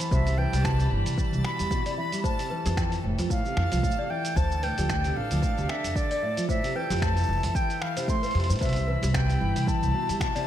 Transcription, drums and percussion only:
0.00 open hi-hat medium
0.00 cabasa medium
0.11 kick loud
0.11 cabasa medium
0.27 open hi-hat soft
0.27 cabasa soft
0.53 open hi-hat medium
0.53 cabasa medium
0.65 finger snap medium
0.65 kick loud
0.65 cabasa medium
0.80 open hi-hat soft
0.80 cabasa soft
1.06 open hi-hat medium
1.06 cabasa medium
1.18 kick loud
1.18 cabasa medium
1.33 cabasa soft
1.45 finger snap medium
1.59 open hi-hat medium
1.59 cabasa medium
1.71 kick loud
1.71 cabasa medium
1.86 open hi-hat soft
1.86 cabasa soft
2.13 open hi-hat medium
2.13 cabasa medium
2.24 kick loud
2.24 cabasa medium
2.39 open hi-hat soft
2.39 cabasa soft
2.66 open hi-hat medium
2.66 cabasa medium
2.77 finger snap medium
2.77 kick loud
2.77 cabasa medium
2.92 open hi-hat soft
2.92 cabasa soft
3.19 open hi-hat medium
3.19 cabasa medium
3.30 kick loud
3.30 cabasa medium
3.45 cabasa soft
3.57 finger snap medium
3.72 open hi-hat medium
3.72 cabasa medium
3.83 kick loud
3.83 cabasa medium
3.91 cabasa soft
4.25 open hi-hat medium
4.25 cabasa medium
4.36 kick loud
4.36 cabasa soft
4.51 cabasa soft
4.63 open hi-hat soft
4.78 open hi-hat medium
4.78 cabasa medium
4.89 finger snap medium
4.89 kick medium
4.89 cabasa medium
5.04 open hi-hat soft
5.04 cabasa soft
5.31 open hi-hat medium
5.31 cabasa medium
5.43 kick loud
5.43 cabasa medium
5.58 cabasa soft
5.69 finger snap medium
5.84 open hi-hat medium
5.84 cabasa medium
5.96 kick loud
5.96 cabasa medium
6.11 open hi-hat soft
6.11 cabasa soft
6.37 open hi-hat medium
6.37 cabasa medium
6.49 kick medium
6.49 cabasa medium
6.64 open hi-hat soft
6.64 cabasa soft
6.90 open hi-hat medium
6.90 cabasa medium
6.93 open hi-hat soft
6.99 open hi-hat soft
7.00 finger snap medium
7.00 kick loud
7.00 open hi-hat soft
7.00 cabasa medium
7.17 open hi-hat soft
7.17 cabasa soft
7.20 cabasa soft
7.23 cabasa soft
7.26 cabasa soft
7.29 cabasa soft
7.32 cabasa soft
7.36 cabasa soft
7.40 open hi-hat medium
7.40 cabasa soft
7.43 cabasa medium
7.55 kick loud
7.55 cabasa medium
7.70 open hi-hat soft
7.70 cabasa soft
7.82 finger snap medium
7.97 open hi-hat medium
7.97 cabasa medium
8.08 kick loud
8.08 cabasa medium
8.23 open hi-hat soft
8.23 cabasa soft
8.26 open hi-hat soft
8.31 open hi-hat soft
8.35 open hi-hat soft
8.40 open hi-hat soft
8.44 open hi-hat soft
8.50 open hi-hat soft
8.50 cabasa medium
8.53 open hi-hat soft
8.56 open hi-hat soft
8.59 kick medium
8.59 open hi-hat soft
8.62 open hi-hat soft
8.62 cabasa medium
8.65 open hi-hat soft
8.69 open hi-hat soft
8.73 open hi-hat medium
8.76 open hi-hat soft
8.76 cabasa soft
9.03 open hi-hat medium
9.03 cabasa medium
9.14 finger snap loud
9.14 kick loud
9.14 cabasa medium
9.30 open hi-hat soft
9.30 cabasa soft
9.56 open hi-hat medium
9.56 cabasa medium
9.67 kick loud
9.67 cabasa medium
9.83 cabasa soft
10.09 open hi-hat medium
10.09 cabasa medium
10.21 finger snap loud
10.21 kick loud
10.21 cabasa medium
10.36 open hi-hat soft
10.36 cabasa soft

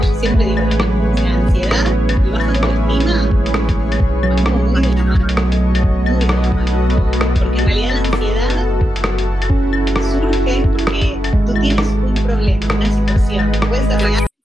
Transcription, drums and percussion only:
0.03 kick loud
0.03 closed hi-hat soft
0.26 closed hi-hat medium
0.26 claves soft
0.34 kick loud
0.57 claves medium
0.71 closed hi-hat medium
0.80 cross-stick loud
1.17 closed hi-hat medium
1.48 kick loud
1.63 closed hi-hat medium
1.71 cross-stick loud
1.86 closed hi-hat soft
2.09 closed hi-hat medium
2.09 claves medium
2.17 kick loud
2.40 claves medium
2.54 closed hi-hat medium
2.63 cross-stick loud
3.00 closed hi-hat medium
3.31 kick loud
3.46 closed hi-hat medium
3.54 cross-stick loud
3.69 kick loud
3.69 closed hi-hat soft
3.92 closed hi-hat medium
3.92 claves medium
4.00 kick loud
4.23 claves medium
4.38 closed hi-hat medium
4.46 cross-stick loud
4.83 closed hi-hat medium
5.14 kick loud
5.29 closed hi-hat medium
5.37 cross-stick loud
5.52 closed hi-hat soft
5.75 closed hi-hat medium
5.75 claves medium
5.83 kick loud
6.06 claves medium
6.21 closed hi-hat medium
6.29 cross-stick loud
6.44 closed hi-hat soft
6.52 kick medium
6.67 closed hi-hat medium
6.90 closed hi-hat soft
6.98 kick loud
7.13 closed hi-hat medium
7.21 cross-stick loud
7.35 kick loud
7.35 closed hi-hat soft
7.59 closed hi-hat medium
7.59 claves medium
7.67 kick loud
7.90 claves medium
8.04 closed hi-hat medium
8.13 cross-stick loud
8.50 closed hi-hat medium
8.81 kick loud
8.96 closed hi-hat medium
9.04 cross-stick loud
9.18 closed hi-hat soft
9.42 closed hi-hat medium
9.42 claves medium
9.50 kick loud
9.73 claves medium
9.87 closed hi-hat medium
9.96 cross-stick loud
10.33 closed hi-hat medium
10.64 kick loud
10.79 closed hi-hat medium
10.87 cross-stick loud
11.01 kick loud
11.01 closed hi-hat soft
11.24 closed hi-hat medium
11.24 claves medium
11.33 kick loud
11.56 claves medium
11.70 closed hi-hat medium
11.78 cross-stick loud
12.16 closed hi-hat medium
12.47 kick loud
12.62 closed hi-hat medium
12.70 cross-stick loud
12.85 closed hi-hat soft
13.08 closed hi-hat medium
13.08 claves medium
13.16 kick loud
13.39 claves medium
13.54 closed hi-hat medium
13.62 cross-stick loud
13.99 closed hi-hat medium

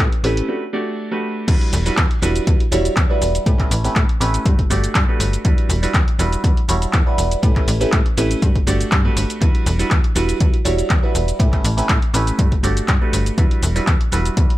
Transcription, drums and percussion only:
0.12 closed hi-hat soft
0.24 open hi-hat loud
0.37 closed hi-hat medium
1.48 kick loud
1.48 closed hi-hat medium
1.48 crash loud
1.48 cabasa soft
1.61 closed hi-hat soft
1.73 open hi-hat loud
1.73 cabasa medium
1.86 open hi-hat medium
1.86 cabasa soft
1.97 kick loud
1.97 clap loud
1.97 closed hi-hat medium
1.97 cabasa soft
2.11 closed hi-hat soft
2.23 open hi-hat loud
2.23 cabasa medium
2.36 closed hi-hat medium
2.36 cabasa soft
2.47 kick loud
2.47 closed hi-hat medium
2.47 cabasa soft
2.60 closed hi-hat soft
2.72 open hi-hat loud
2.72 cabasa medium
2.85 closed hi-hat medium
2.85 cabasa soft
2.96 kick loud
2.96 clap loud
2.96 closed hi-hat medium
2.96 cabasa soft
3.22 open hi-hat loud
3.22 cabasa medium
3.35 closed hi-hat medium
3.35 cabasa soft
3.46 kick loud
3.46 closed hi-hat medium
3.46 cabasa soft
3.59 kick medium
3.59 clap soft
3.59 closed hi-hat soft
3.71 open hi-hat loud
3.71 cabasa medium
3.85 open hi-hat medium
3.85 cabasa soft
3.96 kick loud
3.96 clap loud
3.96 closed hi-hat medium
3.96 cabasa soft
4.09 closed hi-hat soft
4.21 open hi-hat loud
4.21 cabasa medium
4.34 closed hi-hat medium
4.34 cabasa soft
4.46 kick loud
4.46 closed hi-hat medium
4.46 cabasa soft
4.59 kick medium
4.59 closed hi-hat soft
4.71 open hi-hat loud
4.71 cabasa medium
4.84 closed hi-hat medium
4.84 cabasa soft
4.95 kick loud
4.95 clap loud
4.95 closed hi-hat medium
4.95 cabasa soft
5.20 open hi-hat loud
5.20 cabasa medium
5.33 closed hi-hat medium
5.33 cabasa soft
5.45 kick loud
5.45 closed hi-hat medium
5.45 cabasa soft
5.58 closed hi-hat soft
5.70 open hi-hat loud
5.70 cabasa medium
5.83 open hi-hat medium
5.83 cabasa soft
5.94 kick loud
5.94 clap loud
5.94 closed hi-hat medium
5.94 cabasa soft
6.08 closed hi-hat soft
6.19 open hi-hat loud
6.19 cabasa medium
6.33 closed hi-hat medium
6.33 cabasa soft
6.44 kick loud
6.44 closed hi-hat medium
6.44 cabasa soft
6.57 closed hi-hat soft
6.69 open hi-hat loud
6.69 cabasa medium
6.82 closed hi-hat medium
6.82 cabasa soft
6.93 kick loud
6.93 clap loud
6.93 closed hi-hat medium
6.93 cabasa soft
7.18 open hi-hat loud
7.18 cabasa medium
7.31 closed hi-hat medium
7.31 cabasa soft
7.43 kick loud
7.43 closed hi-hat medium
7.43 cabasa soft
7.56 kick medium
7.56 clap soft
7.56 closed hi-hat soft
7.68 open hi-hat loud
7.68 cabasa medium
7.81 open hi-hat medium
7.81 cabasa soft
7.92 kick loud
7.92 clap loud
7.92 closed hi-hat medium
7.92 cabasa soft
8.06 closed hi-hat soft
8.18 open hi-hat loud
8.18 cabasa medium
8.31 closed hi-hat medium
8.31 cabasa soft
8.42 kick loud
8.42 closed hi-hat medium
8.42 cabasa soft
8.55 kick medium
8.55 closed hi-hat soft
8.67 open hi-hat loud
8.67 cabasa medium
8.81 closed hi-hat medium
8.81 cabasa soft
8.92 kick loud
8.92 clap loud
8.92 closed hi-hat medium
8.92 cabasa soft
9.17 open hi-hat loud
9.17 cabasa medium
9.30 closed hi-hat medium
9.30 cabasa soft
9.42 kick loud
9.42 closed hi-hat medium
9.42 cabasa soft
9.55 closed hi-hat soft
9.66 open hi-hat loud
9.66 cabasa medium
9.79 open hi-hat medium
9.79 cabasa soft
9.91 kick loud
9.91 clap loud
9.91 closed hi-hat medium
9.91 cabasa soft
10.04 closed hi-hat soft
10.16 open hi-hat loud
10.16 cabasa medium
10.29 closed hi-hat medium
10.29 cabasa soft
10.40 kick loud
10.40 closed hi-hat medium
10.40 cabasa soft
10.54 closed hi-hat soft
10.65 open hi-hat loud
10.65 cabasa medium
10.79 closed hi-hat medium
10.79 cabasa soft
10.90 kick loud
10.90 clap loud
10.90 closed hi-hat medium
10.90 cabasa soft
11.15 open hi-hat loud
11.15 cabasa medium
11.28 closed hi-hat medium
11.28 cabasa soft
11.40 kick loud
11.40 closed hi-hat medium
11.40 cabasa soft
11.52 kick medium
11.52 clap soft
11.52 closed hi-hat soft
11.65 open hi-hat loud
11.65 cabasa medium
11.78 open hi-hat medium
11.78 cabasa soft
11.89 kick loud
11.89 clap loud
11.89 closed hi-hat medium
11.89 cabasa soft
12.02 closed hi-hat soft
12.14 open hi-hat loud
12.14 cabasa medium
12.27 closed hi-hat medium
12.27 cabasa soft
12.39 kick loud
12.39 closed hi-hat medium
12.39 cabasa soft
12.52 kick medium
12.52 closed hi-hat soft
12.64 open hi-hat loud
12.64 cabasa medium
12.77 closed hi-hat medium
12.77 cabasa soft
12.88 kick loud
12.88 clap loud
12.88 closed hi-hat medium
12.88 cabasa soft
13.13 open hi-hat loud
13.13 cabasa medium
13.26 closed hi-hat medium
13.26 cabasa soft
13.38 kick loud
13.38 closed hi-hat medium
13.38 cabasa soft
13.51 closed hi-hat soft
13.63 open hi-hat loud
13.63 cabasa medium
13.76 open hi-hat medium
13.76 cabasa soft
13.87 kick loud
13.87 clap loud
13.87 closed hi-hat medium
13.87 cabasa soft
14.01 closed hi-hat soft
14.12 open hi-hat loud
14.12 cabasa medium
14.26 closed hi-hat medium
14.26 cabasa soft
14.37 kick loud
14.37 closed hi-hat medium
14.37 cabasa soft
14.50 closed hi-hat soft

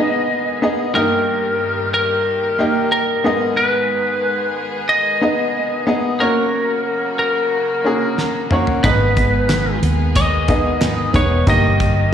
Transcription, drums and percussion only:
8.18 snare medium
8.51 mid tom medium
8.67 floor tom medium
8.84 kick loud
8.84 closed hi-hat medium
9.17 kick medium
9.17 closed hi-hat medium
9.49 snare loud
9.49 clap loud
9.49 closed hi-hat medium
9.83 closed hi-hat medium
10.16 kick medium
10.16 closed hi-hat loud
10.48 kick medium
10.48 closed hi-hat medium
10.81 snare loud
10.81 clap loud
10.81 closed hi-hat medium
11.14 kick loud
11.14 closed hi-hat medium
11.47 kick loud
11.47 closed hi-hat medium
11.80 kick medium
11.80 closed hi-hat medium

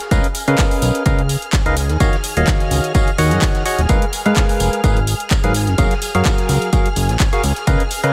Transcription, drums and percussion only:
0.00 snare soft
0.00 closed hi-hat soft
0.11 kick loud
0.11 closed hi-hat medium
0.11 tambourine medium
0.24 closed hi-hat soft
0.35 open hi-hat loud
0.35 tambourine medium
0.47 closed hi-hat soft
0.58 kick loud
0.58 snare loud
0.58 clap loud
0.58 closed hi-hat medium
0.58 tambourine medium
0.71 open hi-hat medium
0.82 open hi-hat loud
0.82 tambourine medium
0.94 closed hi-hat soft
1.06 kick loud
1.06 closed hi-hat medium
1.06 tambourine medium
1.19 closed hi-hat soft
1.29 open hi-hat loud
1.29 tambourine medium
1.42 closed hi-hat soft
1.53 kick loud
1.53 snare loud
1.53 clap loud
1.53 closed hi-hat medium
1.53 tambourine medium
1.66 closed hi-hat soft
1.77 snare soft
1.77 open hi-hat loud
1.77 tambourine medium
1.89 snare soft
1.89 closed hi-hat soft
2.00 kick loud
2.00 closed hi-hat medium
2.00 tambourine medium
2.13 snare soft
2.13 closed hi-hat soft
2.24 open hi-hat loud
2.24 tambourine medium
2.37 closed hi-hat soft
2.47 kick loud
2.47 snare loud
2.47 clap loud
2.47 closed hi-hat medium
2.47 tambourine medium
2.60 snare soft
2.60 closed hi-hat soft
2.71 open hi-hat loud
2.71 tambourine medium
2.84 closed hi-hat soft
2.94 kick loud
2.94 closed hi-hat medium
2.94 tambourine medium
3.08 closed hi-hat soft
3.18 open hi-hat loud
3.18 tambourine medium
3.31 snare soft
3.31 closed hi-hat soft
3.41 kick loud
3.41 snare loud
3.41 clap loud
3.41 open hi-hat medium
3.41 tambourine medium
3.55 snare medium
3.55 closed hi-hat soft
3.66 open hi-hat loud
3.66 tambourine medium
3.79 snare soft
3.79 closed hi-hat soft
3.89 kick loud
3.89 closed hi-hat medium
3.89 tambourine medium
4.02 closed hi-hat soft
4.13 open hi-hat loud
4.13 tambourine medium
4.26 closed hi-hat soft
4.36 kick loud
4.36 snare loud
4.36 clap loud
4.36 closed hi-hat medium
4.36 tambourine medium
4.49 open hi-hat medium
4.60 open hi-hat loud
4.60 tambourine medium
4.73 closed hi-hat soft
4.84 kick loud
4.84 closed hi-hat medium
4.84 tambourine medium
4.97 closed hi-hat soft
5.07 open hi-hat loud
5.07 tambourine medium
5.20 closed hi-hat soft
5.30 kick loud
5.30 snare loud
5.30 clap loud
5.30 closed hi-hat medium
5.30 tambourine medium
5.44 closed hi-hat soft
5.54 snare soft
5.54 open hi-hat loud
5.54 tambourine medium
5.67 snare soft
5.67 closed hi-hat soft
5.78 kick loud
5.78 closed hi-hat medium
5.78 tambourine medium
5.91 snare soft
5.91 closed hi-hat soft
6.02 open hi-hat loud
6.02 tambourine medium
6.15 closed hi-hat soft
6.25 kick loud
6.25 snare loud
6.25 clap loud
6.25 closed hi-hat medium
6.25 tambourine medium
6.38 snare soft
6.38 closed hi-hat soft
6.49 open hi-hat loud
6.49 tambourine medium
6.62 closed hi-hat soft
6.73 kick loud
6.73 closed hi-hat medium
6.73 tambourine medium
6.86 closed hi-hat soft
6.96 open hi-hat loud
6.96 tambourine medium
7.09 snare soft
7.09 closed hi-hat soft
7.20 kick loud
7.20 snare loud
7.20 clap loud
7.20 closed hi-hat medium
7.20 tambourine medium
7.33 snare soft
7.33 closed hi-hat soft
7.44 open hi-hat loud
7.44 tambourine medium
7.56 snare soft
7.56 closed hi-hat soft
7.67 kick loud
7.67 closed hi-hat medium
7.67 tambourine medium
7.80 closed hi-hat soft
7.91 open hi-hat loud
7.91 tambourine medium
8.04 closed hi-hat soft

